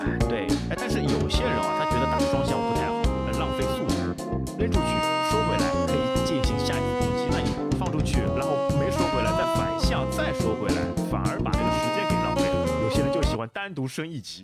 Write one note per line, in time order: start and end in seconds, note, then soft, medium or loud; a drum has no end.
0.00 0.10 G#3 medium
0.00 0.10 C#4 medium
0.00 0.10 D4 medium
0.00 0.10 F#4 medium
0.00 0.10 C#5 medium
0.00 0.75 F#5 medium
0.06 0.18 A#1 medium
0.20 0.32 A#2 medium
0.20 0.56 G#3 medium
0.20 0.56 C#4 medium
0.20 0.56 D4 medium
0.20 0.56 F#4 medium
0.20 0.56 G#4 medium
0.20 kick medium
0.20 closed hi-hat medium
0.20 low conga medium
0.34 muted fretless electric bass stroke soft
0.49 0.72 A#1 loud
0.49 snare loud
0.49 closed hi-hat medium
0.49 high conga loud
0.49 low conga soft
0.63 low conga soft
0.76 0.95 G#3 medium
0.76 0.95 C#4 medium
0.76 0.95 D4 medium
0.76 0.95 F#4 medium
0.76 0.95 C#5 medium
0.76 1.30 F#5 medium
0.76 closed hi-hat medium
0.90 1.25 D2 medium
0.90 low conga soft
1.05 1.33 G#3 medium
1.05 1.33 C#4 medium
1.05 1.34 D4 medium
1.05 1.33 F#4 medium
1.05 1.34 G#4 medium
1.05 snare medium
1.20 floor tom medium
1.20 low conga soft
1.33 1.57 D#2 medium
1.33 1.57 D#3 medium
1.33 1.57 G#3 medium
1.33 1.57 C#4 medium
1.33 2.20 D#4 medium
1.33 1.57 F#4 medium
1.33 1.57 A#4 medium
1.33 kick medium
1.33 closed hi-hat medium
1.62 1.80 D#3 medium
1.62 1.80 G#3 medium
1.62 1.80 C#4 medium
1.62 1.80 F#4 medium
1.62 1.80 C#5 medium
1.62 closed hi-hat medium
1.91 2.25 D#2 medium
1.91 2.26 D#3 medium
1.91 2.26 G#3 medium
1.91 2.26 C#4 medium
1.91 2.26 F#4 medium
1.91 2.26 A#4 medium
1.91 closed hi-hat soft
2.19 2.47 C#4 medium
2.19 snare medium
2.19 closed hi-hat medium
2.33 2.48 A#1 medium
2.47 2.59 G#2 medium
2.47 2.65 D#3 medium
2.47 2.65 G#3 medium
2.47 3.08 A#3 medium
2.47 2.65 C#4 medium
2.47 2.65 F#4 medium
2.47 2.65 C5 medium
2.47 closed hi-hat soft
2.62 muted fretless electric bass stroke soft
2.75 2.87 D#2 loud
2.75 3.04 D#3 medium
2.75 3.04 G#3 soft
2.75 3.04 C#4 soft
2.75 3.04 F#4 soft
2.75 3.04 A#4 medium
2.75 closed hi-hat medium
2.90 muted fretless electric bass stroke soft
3.04 3.50 C2 medium
3.04 3.27 C3 medium
3.04 3.27 F3 medium
3.04 3.27 A#3 medium
3.04 4.18 C4 medium
3.04 3.27 D#4 medium
3.04 3.27 G#4 medium
3.04 kick medium
3.04 closed hi-hat medium
3.33 3.50 C3 medium
3.33 3.50 F3 medium
3.33 3.50 A#3 soft
3.33 3.50 D#4 medium
3.33 3.50 G#4 medium
3.33 closed hi-hat medium
3.60 3.72 C2 medium
3.60 3.90 C3 medium
3.60 3.89 F3 medium
3.60 3.89 A#3 medium
3.60 3.89 D#4 medium
3.60 3.89 G#4 medium
3.60 closed hi-hat medium
3.88 4.11 F2 medium
3.88 4.12 D#3 medium
3.88 4.12 F#3 medium
3.88 4.12 A3 medium
3.88 4.12 C4 medium
3.88 4.12 F4 medium
3.88 snare medium
3.88 closed hi-hat medium
4.17 4.36 D#3 medium
4.17 4.35 F#3 medium
4.17 4.35 A3 medium
4.17 4.35 C4 medium
4.17 4.36 F4 medium
4.17 muted fretless electric bass stroke soft
4.17 closed hi-hat medium
4.32 4.43 C2 medium
4.46 4.75 D#3 medium
4.46 4.75 F#3 medium
4.46 4.75 A3 medium
4.46 4.75 C4 medium
4.46 4.75 F4 medium
4.46 muted fretless electric bass stroke soft
4.46 closed hi-hat medium
4.60 4.71 F2 medium
4.74 4.97 A#1 medium
4.74 4.97 C3 medium
4.74 4.97 F3 medium
4.74 4.97 A#3 medium
4.74 4.97 D#4 medium
4.74 5.61 D#4 loud
4.74 4.97 G#4 medium
4.74 kick medium
4.74 closed hi-hat medium
5.03 5.20 C3 medium
5.03 5.20 F3 medium
5.03 5.20 A#3 medium
5.03 5.20 D#4 medium
5.03 5.20 A#4 medium
5.03 closed hi-hat medium
5.30 5.65 A#1 medium
5.30 5.66 C3 medium
5.30 5.66 F3 medium
5.30 5.66 A#3 medium
5.30 5.66 D#4 medium
5.30 5.66 F4 medium
5.30 closed hi-hat medium
5.59 5.87 C#4 medium
5.59 snare loud
5.59 closed hi-hat medium
5.73 5.87 F2 medium
5.87 5.98 D#2 medium
5.87 6.05 C3 medium
5.87 6.05 F3 medium
5.87 6.05 A#3 medium
5.87 6.45 C4 medium
5.87 6.05 D#4 medium
5.87 6.05 F4 medium
5.87 closed hi-hat medium
6.01 muted fretless electric bass stroke soft
6.15 6.27 A#1 medium
6.15 6.44 C3 medium
6.15 6.44 F3 soft
6.15 6.44 A#3 soft
6.15 6.44 D#4 soft
6.15 6.43 G#4 medium
6.15 closed hi-hat medium
6.30 muted fretless electric bass stroke soft
6.44 6.89 F#1 medium
6.44 6.67 C#3 medium
6.44 6.67 F#3 medium
6.44 7.85 B3 medium
6.44 6.67 B3 medium
6.44 6.67 E4 medium
6.44 6.66 G#4 medium
6.44 kick loud
6.44 closed hi-hat medium
6.71 6.89 C#3 medium
6.71 6.90 F#3 medium
6.71 6.89 B3 medium
6.71 6.90 E4 medium
6.71 6.89 F#4 medium
6.71 closed hi-hat medium
7.00 7.12 E1 medium
7.00 7.29 C#3 medium
7.00 7.29 F#3 medium
7.00 7.29 B3 medium
7.00 7.29 E4 medium
7.00 7.29 F#4 medium
7.00 closed hi-hat medium
7.28 7.51 F1 medium
7.28 7.52 D3 medium
7.28 7.52 G3 medium
7.28 7.52 C4 medium
7.28 7.52 F4 medium
7.28 7.52 A4 loud
7.28 snare soft
7.45 snare soft
7.57 7.75 D3 medium
7.57 7.75 G3 medium
7.57 7.75 C4 medium
7.57 7.75 F4 medium
7.57 7.75 A4 medium
7.57 muted fretless electric bass stroke soft
7.71 7.83 C2 medium
7.71 mid tom medium
7.85 8.13 D3 medium
7.85 8.14 G3 medium
7.85 8.13 C4 medium
7.85 8.13 F4 medium
7.85 8.14 C5 medium
7.85 muted fretless electric bass stroke soft
7.85 mid tom medium
7.98 8.10 B1 medium
7.98 floor tom medium
8.13 8.36 E1 medium
8.13 8.36 C#3 medium
8.13 8.36 F#3 medium
8.13 8.36 B3 medium
8.13 8.98 C#4 medium
8.13 8.37 E4 medium
8.13 8.36 G#4 medium
8.13 kick loud
8.13 closed hi-hat medium
8.13 high conga medium
8.27 low conga medium
8.41 8.59 C#3 medium
8.41 8.59 F#3 medium
8.41 8.59 B3 medium
8.41 8.59 E4 medium
8.41 8.59 G#4 medium
8.41 closed hi-hat medium
8.69 9.04 E1 medium
8.69 9.05 C#3 medium
8.69 9.05 F#3 medium
8.69 9.05 B3 soft
8.69 9.05 E4 medium
8.69 9.05 G#4 medium
8.69 closed hi-hat medium
8.69 high conga medium
8.69 low conga medium
8.96 9.24 D#4 medium
8.96 snare loud
8.96 closed hi-hat medium
9.13 9.27 B1 medium
9.13 low conga medium
9.25 9.38 G#1 medium
9.25 9.44 C#3 medium
9.25 9.44 F#3 medium
9.25 9.44 B3 medium
9.25 9.82 E4 loud
9.25 9.44 E4 medium
9.25 9.44 F#4 medium
9.25 closed hi-hat medium
9.25 high conga medium
9.25 low conga soft
9.41 muted fretless electric bass stroke soft
9.54 9.67 E1 medium
9.54 9.83 C#3 soft
9.54 9.83 F#3 soft
9.54 9.83 B3 soft
9.54 9.83 E4 medium
9.54 9.83 A#4 medium
9.54 closed hi-hat medium
9.54 low conga medium
9.69 muted fretless electric bass stroke soft
9.69 low conga soft
9.81 10.29 C2 medium
9.81 10.06 C3 medium
9.81 10.06 F3 medium
9.81 10.06 A#3 medium
9.81 11.24 C4 medium
9.81 10.06 D#4 medium
9.81 10.06 G#4 medium
9.81 kick medium
9.81 closed hi-hat medium
9.81 high conga medium
9.97 low conga medium
10.11 10.29 C3 medium
10.11 10.29 F3 medium
10.11 10.29 A#3 medium
10.11 10.29 D#4 medium
10.11 10.29 F4 medium
10.11 closed hi-hat medium
10.39 10.51 E2 medium
10.39 10.68 C3 medium
10.39 10.67 F3 medium
10.39 10.68 A#3 medium
10.39 10.68 D#4 medium
10.39 10.68 F#4 medium
10.39 closed hi-hat medium
10.39 high conga medium
10.39 low conga medium
10.68 10.91 F2 medium
10.68 10.91 D#3 medium
10.68 10.91 F3 medium
10.68 10.91 A3 medium
10.68 10.91 C4 medium
10.68 10.91 F4 medium
10.68 snare loud
10.68 closed hi-hat medium
10.83 low conga medium
10.97 11.14 D#3 medium
10.97 11.14 F3 medium
10.97 11.14 A3 medium
10.97 11.14 C4 medium
10.97 11.14 D#4 medium
10.97 muted fretless electric bass stroke soft
10.97 closed hi-hat medium
10.97 high conga medium
10.97 low conga soft
11.11 11.22 C2 medium
11.25 11.53 D#3 medium
11.25 11.52 F3 medium
11.25 11.53 A3 medium
11.25 11.53 C4 medium
11.25 11.52 D#4 medium
11.25 closed hi-hat medium
11.25 low conga medium
11.39 11.50 C2 medium
11.39 low conga soft
11.53 11.76 A#1 loud
11.53 11.76 C3 medium
11.53 11.76 F3 medium
11.53 11.76 A#3 medium
11.53 12.34 D#4 medium
11.53 11.76 D#4 medium
11.53 11.76 G#4 medium
11.53 kick medium
11.53 closed hi-hat medium
11.53 high conga medium
11.67 low conga medium
11.82 11.99 C3 medium
11.82 12.00 F3 medium
11.82 12.00 A#3 medium
11.82 12.00 D#4 medium
11.82 12.00 G#4 medium
11.82 closed hi-hat medium
12.10 12.45 A#1 medium
12.10 12.45 C3 medium
12.10 12.45 F3 medium
12.10 12.45 A#3 medium
12.10 12.45 D#4 medium
12.10 12.45 F4 medium
12.10 closed hi-hat medium
12.10 high conga medium
12.10 low conga loud
12.36 12.66 C#4 medium
12.36 snare loud
12.36 closed hi-hat medium
12.53 12.67 F2 medium
12.53 low conga medium
12.64 12.78 D#2 medium
12.64 12.85 C3 medium
12.64 12.84 F3 medium
12.64 12.85 A#3 medium
12.64 12.94 C4 medium
12.64 12.85 D#4 medium
12.64 closed hi-hat medium
12.64 high conga medium
12.64 low conga soft
12.68 12.85 G#4 medium
12.81 muted fretless electric bass stroke soft
12.93 13.07 A#1 loud
12.93 13.23 C3 medium
12.93 13.22 F3 medium
12.93 13.22 A#3 medium
12.93 13.21 C#4 medium
12.93 13.23 D#4 soft
12.93 13.23 G#4 medium
12.93 closed hi-hat medium
12.93 low conga medium
13.09 muted fretless electric bass stroke soft
13.09 low conga soft
13.21 13.35 F1 medium
13.21 13.35 C3 medium
13.21 13.35 F3 medium
13.21 13.35 A#3 medium
13.21 13.35 D#4 medium
13.21 13.35 G4 medium
13.21 kick medium
13.21 closed hi-hat medium
13.21 high conga medium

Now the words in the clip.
哎，对，哎，但是有些人啊，他觉得打双向不太好，呃，浪费速度。扔出去收回来可以进行下一次攻击，那你放出去然后没收回来再反向再收回来，反而把这个时间给浪费了。有些人就喜欢单独升一级。